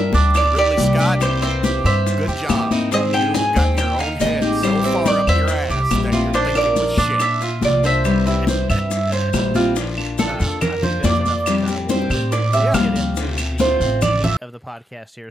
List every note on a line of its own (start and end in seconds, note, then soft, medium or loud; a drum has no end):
0.00 0.34 G3 medium
0.00 0.34 A#3 soft
0.00 0.35 D4 soft
0.00 0.35 G4 soft
0.00 0.13 A#4 medium
0.00 0.37 E5 medium
0.13 0.74 D2 loud
0.13 0.56 D4 medium
0.13 high bongo soft
0.13 high conga medium
0.13 short guiro medium
0.13 maracas soft
0.34 0.56 D5 medium
0.34 muted steel-string acoustic guitar stroke medium
0.34 high bongo medium
0.34 high conga soft
0.34 long guiro medium
0.34 claves medium
0.34 maracas medium
0.56 0.98 G4 medium
0.56 1.22 D5 medium
0.56 high bongo soft
0.56 high conga soft
0.56 maracas soft
0.77 1.79 C2 medium
0.77 0.99 G3 soft
0.77 0.99 A#3 soft
0.77 0.99 D4 soft
0.77 0.98 G4 medium
0.77 high bongo soft
0.77 low bongo medium
0.77 high conga medium
0.77 short guiro medium
0.77 maracas medium
0.99 1.20 G3 medium
0.99 1.20 A#3 medium
0.99 1.20 D4 medium
0.99 1.20 G4 medium
0.99 1.41 G4 medium
0.99 high conga medium
0.99 short guiro medium
0.99 maracas soft
1.20 1.41 C3 medium
1.20 1.41 E3 medium
1.20 1.41 A#3 medium
1.20 1.42 C4 medium
1.20 1.41 E4 medium
1.20 1.41 C5 medium
1.20 high bongo medium
1.20 long guiro medium
1.20 claves medium
1.20 maracas medium
1.42 1.62 E3 soft
1.42 1.63 A#3 medium
1.42 1.63 C4 medium
1.42 1.63 E4 medium
1.42 1.85 C5 medium
1.42 high bongo soft
1.42 high conga soft
1.42 maracas soft
1.63 2.05 E3 soft
1.63 2.05 A#3 soft
1.63 2.06 C4 soft
1.63 2.06 E4 medium
1.63 1.84 G4 medium
1.63 high bongo medium
1.63 high conga medium
1.63 short guiro medium
1.63 maracas medium
1.84 2.24 G2 medium
1.84 2.27 C5 medium
1.84 2.67 E5 medium
1.84 high bongo soft
1.84 high conga soft
1.84 short guiro medium
1.84 claves medium
1.84 maracas soft
2.07 muted steel-string acoustic guitar stroke medium
2.07 high bongo medium
2.07 high conga soft
2.07 long guiro medium
2.07 maracas medium
2.28 2.69 G4 medium
2.28 high bongo soft
2.28 high conga soft
2.28 maracas soft
2.49 3.50 G#2 medium
2.49 2.69 E3 soft
2.49 2.70 A#3 soft
2.49 2.70 C4 soft
2.49 2.70 E4 medium
2.49 high bongo soft
2.49 low bongo medium
2.49 high conga medium
2.49 short guiro medium
2.49 claves medium
2.49 maracas medium
2.71 2.91 E3 medium
2.71 2.92 A#3 medium
2.71 2.91 C4 medium
2.71 2.92 D#4 medium
2.71 2.91 E4 medium
2.71 high conga medium
2.71 short guiro medium
2.71 maracas soft
2.91 3.12 D#3 medium
2.91 3.12 G#3 medium
2.91 3.13 C4 medium
2.91 3.12 D#4 medium
2.91 3.12 G#4 medium
2.91 2.99 D#5 medium
2.91 high bongo medium
2.91 high conga soft
2.91 long guiro medium
2.91 maracas medium
3.13 3.33 G#3 medium
3.13 3.33 C4 medium
3.13 3.34 D#4 medium
3.13 3.34 G#4 medium
3.13 3.55 G#4 medium
3.13 3.34 G5 medium
3.13 high bongo soft
3.13 high conga soft
3.13 claves medium
3.13 maracas soft
3.34 3.76 G#3 soft
3.34 3.76 C4 soft
3.34 3.76 D#4 medium
3.34 3.76 G#4 soft
3.34 3.77 G#5 medium
3.34 high bongo soft
3.34 high conga soft
3.34 short guiro medium
3.34 maracas medium
3.56 4.16 D#2 medium
3.56 3.97 C4 medium
3.56 high bongo soft
3.56 high conga medium
3.56 short guiro medium
3.56 maracas soft
3.77 4.00 G5 medium
3.77 muted steel-string acoustic guitar stroke soft
3.77 high bongo medium
3.77 high conga soft
3.77 long guiro medium
3.77 claves medium
3.77 maracas medium
3.99 4.40 D#4 medium
3.99 4.20 F5 medium
3.99 high bongo soft
3.99 high conga soft
3.99 maracas soft
4.19 5.21 A1 medium
4.19 4.40 G#3 soft
4.19 4.40 C4 soft
4.19 4.40 D#4 soft
4.19 4.39 G#4 medium
4.19 4.60 D#5 medium
4.19 high bongo soft
4.19 low bongo medium
4.19 high conga medium
4.19 short guiro medium
4.19 maracas medium
4.40 4.61 G#3 medium
4.40 4.61 C4 medium
4.40 4.62 D#4 medium
4.40 4.83 G4 medium
4.40 4.61 G#4 medium
4.40 high conga medium
4.40 short guiro medium
4.40 maracas soft
4.61 4.83 E3 medium
4.61 4.83 G3 medium
4.61 4.82 C4 medium
4.61 4.81 E4 medium
4.61 5.03 C5 medium
4.61 high bongo medium
4.61 high conga soft
4.61 long guiro medium
4.61 claves medium
4.61 maracas medium
4.82 5.04 G3 medium
4.82 5.04 C4 medium
4.82 5.05 C4 medium
4.82 5.04 E4 medium
4.82 high bongo soft
4.82 high conga soft
4.82 maracas soft
5.04 5.46 E3 soft
5.04 5.47 G3 medium
5.04 5.47 C4 medium
5.04 5.47 E4 medium
5.04 5.27 G4 medium
5.04 5.28 D5 medium
5.04 high bongo medium
5.04 high conga medium
5.04 short guiro medium
5.04 maracas medium
5.27 5.67 E2 medium
5.27 5.69 C5 medium
5.27 6.10 E5 loud
5.27 high bongo soft
5.27 high conga soft
5.27 short guiro medium
5.27 claves medium
5.27 maracas soft
5.47 muted steel-string acoustic guitar stroke soft
5.47 high bongo medium
5.47 high conga soft
5.47 long guiro medium
5.47 maracas medium
5.70 5.90 C2 medium
5.70 6.12 G4 medium
5.70 high bongo soft
5.70 high conga soft
5.70 maracas soft
5.91 6.92 A#1 medium
5.91 6.12 E3 soft
5.91 6.12 G3 soft
5.91 6.12 C4 soft
5.91 6.11 E4 medium
5.91 high bongo soft
5.91 low bongo medium
5.91 high conga medium
5.91 short guiro medium
5.91 claves medium
5.91 maracas medium
6.12 6.33 G3 soft
6.12 6.33 C4 medium
6.12 6.33 E4 medium
6.12 6.34 F4 medium
6.12 high conga medium
6.12 short guiro medium
6.12 maracas soft
6.33 6.54 F3 medium
6.33 6.54 A#3 medium
6.33 6.55 D4 medium
6.33 6.54 F4 medium
6.33 6.54 C5 medium
6.33 high bongo medium
6.33 high conga soft
6.33 long guiro medium
6.33 maracas medium
6.55 6.76 A#3 soft
6.55 6.76 D4 medium
6.55 6.76 F4 medium
6.55 6.97 A#4 medium
6.55 7.21 D5 medium
6.55 high bongo soft
6.55 high conga soft
6.55 claves medium
6.55 maracas soft
6.76 7.18 F3 soft
6.76 7.18 A#3 soft
6.76 7.18 D4 soft
6.76 7.19 F4 medium
6.76 high bongo medium
6.76 high conga medium
6.76 short guiro medium
6.76 maracas medium
6.97 7.58 A#2 medium
6.97 7.40 D4 medium
6.97 high bongo soft
6.97 high conga medium
6.97 short guiro medium
6.97 maracas soft
7.19 7.64 E5 medium
7.19 muted steel-string acoustic guitar stroke medium
7.19 high bongo medium
7.19 high conga soft
7.19 long guiro medium
7.19 claves medium
7.19 maracas medium
7.40 7.83 F4 medium
7.40 high bongo soft
7.40 high conga soft
7.40 maracas soft
7.61 8.63 C2 medium
7.61 7.83 F3 soft
7.61 7.83 A#3 soft
7.61 7.82 D4 soft
7.61 7.82 F4 medium
7.61 7.85 D5 medium
7.61 high bongo soft
7.61 low bongo medium
7.61 high conga medium
7.61 short guiro medium
7.61 maracas medium
7.83 8.04 A#3 medium
7.83 8.04 D4 medium
7.83 8.04 F4 medium
7.83 8.26 C5 medium
7.83 9.31 E5 medium
7.83 short guiro medium
7.83 maracas soft
8.04 8.25 C3 medium
8.04 8.26 E3 medium
8.04 8.26 G3 medium
8.04 8.26 C4 medium
8.04 8.25 E4 medium
8.04 high bongo medium
8.04 high conga soft
8.04 long guiro medium
8.04 claves medium
8.04 maracas medium
8.26 8.46 E3 soft
8.26 8.46 G3 medium
8.26 8.46 C4 medium
8.26 8.47 E4 medium
8.26 high bongo soft
8.26 high conga soft
8.26 maracas soft
8.47 8.89 E3 soft
8.47 8.89 G3 soft
8.47 8.90 C4 soft
8.47 8.90 E4 soft
8.47 8.69 C5 medium
8.47 high bongo medium
8.47 high conga medium
8.47 short guiro medium
8.47 maracas medium
8.69 9.30 G2 loud
8.69 9.11 E5 medium
8.69 high bongo soft
8.69 high conga soft
8.69 short guiro medium
8.69 claves medium
8.69 maracas soft
8.90 muted steel-string acoustic guitar stroke medium
8.90 high bongo medium
8.90 high conga soft
8.90 long guiro medium
8.90 maracas medium
9.12 9.54 C5 medium
9.12 high bongo soft
9.12 high conga soft
9.12 maracas soft
9.33 10.34 A#1 medium
9.33 9.54 E3 soft
9.33 9.54 G3 soft
9.33 9.54 C4 medium
9.33 9.53 E4 soft
9.33 high bongo soft
9.33 low bongo medium
9.33 high conga medium
9.33 short guiro medium
9.33 claves medium
9.33 maracas medium
9.54 9.76 E3 soft
9.54 9.76 G3 medium
9.54 9.76 C4 medium
9.54 9.75 E4 medium
9.54 9.76 F4 medium
9.54 high conga medium
9.54 short guiro medium
9.54 maracas soft
9.76 9.97 F3 medium
9.76 9.97 A#3 medium
9.76 9.97 D4 medium
9.76 9.96 F4 medium
9.76 high bongo medium
9.76 long guiro medium
9.76 maracas medium
9.97 10.17 A#3 soft
9.97 10.18 D4 soft
9.97 10.18 F4 soft
9.97 high conga soft
9.97 claves medium
10.18 10.39 F3 medium
10.18 10.39 A#3 medium
10.18 10.39 D4 medium
10.18 10.39 F4 medium
10.18 10.59 A4 medium
10.18 high bongo medium
10.18 high conga medium
10.18 short guiro medium
10.18 maracas medium
10.40 11.00 F2 loud
10.40 10.61 A#3 soft
10.40 10.61 D4 soft
10.40 10.61 F4 medium
10.40 high conga soft
10.40 short guiro medium
10.40 maracas soft
10.61 10.82 A#4 medium
10.61 muted steel-string acoustic guitar stroke medium
10.61 high bongo medium
10.61 high conga soft
10.61 low conga medium
10.61 long guiro medium
10.61 claves medium
10.61 maracas medium
10.82 11.04 A#3 soft
10.82 11.04 D4 soft
10.82 11.03 F4 medium
10.82 11.04 C5 medium
10.82 high conga soft
10.82 low conga medium
11.04 12.04 F2 medium
11.04 11.46 F3 medium
11.04 11.46 A#3 medium
11.04 11.47 D4 medium
11.04 11.47 F4 medium
11.04 11.64 D5 medium
11.04 high bongo medium
11.04 low bongo medium
11.04 high conga medium
11.04 short guiro medium
11.04 maracas medium
11.25 high conga medium
11.25 short guiro medium
11.25 maracas soft
11.46 11.67 F3 medium
11.46 11.67 G3 medium
11.46 11.67 C4 medium
11.46 11.66 G4 medium
11.46 high bongo medium
11.46 high conga soft
11.46 long guiro medium
11.46 claves medium
11.46 maracas medium
11.67 11.89 G3 soft
11.67 11.89 C4 soft
11.67 11.88 G4 soft
11.67 high bongo soft
11.67 high conga soft
11.67 maracas medium
11.89 12.10 F3 medium
11.89 12.10 G3 medium
11.89 12.10 C4 medium
11.89 12.10 G4 medium
11.89 12.29 C5 medium
11.89 high bongo medium
11.89 high conga medium
11.89 short guiro medium
11.89 maracas medium
12.10 12.70 A2 loud
12.10 12.31 G3 soft
12.10 12.32 C4 soft
12.10 12.32 G4 soft
12.10 high conga soft
12.10 short guiro medium
12.10 claves medium
12.10 maracas soft
12.32 12.53 D5 medium
12.32 muted steel-string acoustic guitar stroke medium
12.32 high bongo medium
12.32 high conga soft
12.32 long guiro medium
12.32 maracas medium
12.53 12.74 G3 soft
12.53 12.74 C4 soft
12.53 12.74 G4 medium
12.53 12.74 E5 medium
12.53 high bongo soft
12.53 high conga soft
12.53 maracas medium
12.74 13.75 D2 medium
12.74 13.17 F3 medium
12.74 13.17 G3 medium
12.74 13.17 C4 medium
12.74 13.17 G4 medium
12.74 13.34 F5 medium
12.74 high bongo medium
12.74 low bongo medium
12.74 high conga medium
12.74 short guiro medium
12.74 claves medium
12.74 maracas medium
12.96 high bongo soft
12.96 high conga medium
12.96 short guiro medium
12.96 maracas soft
13.17 13.38 D3 medium
13.17 13.38 A3 medium
13.17 13.38 C4 medium
13.17 13.37 F4 medium
13.17 high bongo medium
13.17 high conga soft
13.17 long guiro medium
13.17 maracas medium
13.38 13.58 A3 soft
13.38 13.59 C4 soft
13.38 13.59 F4 soft
13.38 high conga soft
13.38 claves medium
13.38 maracas medium
13.59 13.80 D3 medium
13.59 13.80 A3 medium
13.59 13.80 C4 medium
13.59 13.80 F4 medium
13.59 14.00 C5 medium
13.59 high bongo medium
13.59 high conga medium
13.59 short guiro medium
13.59 maracas medium
13.80 14.37 A1 medium
13.80 14.02 A3 soft
13.80 14.02 C4 soft
13.80 14.02 F4 medium
13.80 high conga soft
13.80 short guiro medium
13.80 maracas soft
14.02 14.23 D5 medium
14.02 muted steel-string acoustic guitar stroke medium
14.02 high bongo medium
14.02 high conga soft
14.02 low conga medium
14.02 long guiro medium
14.02 claves medium
14.02 maracas medium
14.24 14.37 A3 soft
14.24 14.37 C4 soft
14.24 14.37 F4 soft
14.24 14.37 E5 loud
14.24 high conga soft
14.24 low conga medium